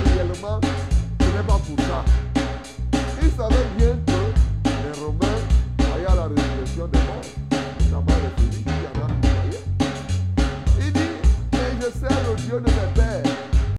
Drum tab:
HH |x-x-xxx-x-xxx-x-|x-x-xxx-x-x-x-x-|x-x-xxx-x-x-x-x-|x-x-x-x-x-xx----|
SD |o---o---o---o-o-|o---o---o---o---|o---o---o---o---|o---o---o---o---|
T2 |----------------|----------------|----------------|--------------o-|
FT |----------------|----------------|----------------|---------------o|
BD |o-----o-o-o---o-|------o-o-o---o-|------o-o-o-----|o-----o-o-o-----|

HH |x-x-xxx-x-xxx-x-|x-x-xxx-x-xxx-x-|
SD |o---o---o---o---|o---o---o---o-o-|
T2 |----------------|----------------|
FT |----------------|----------------|
BD |o-------o-o---o-|--------o-o---o-|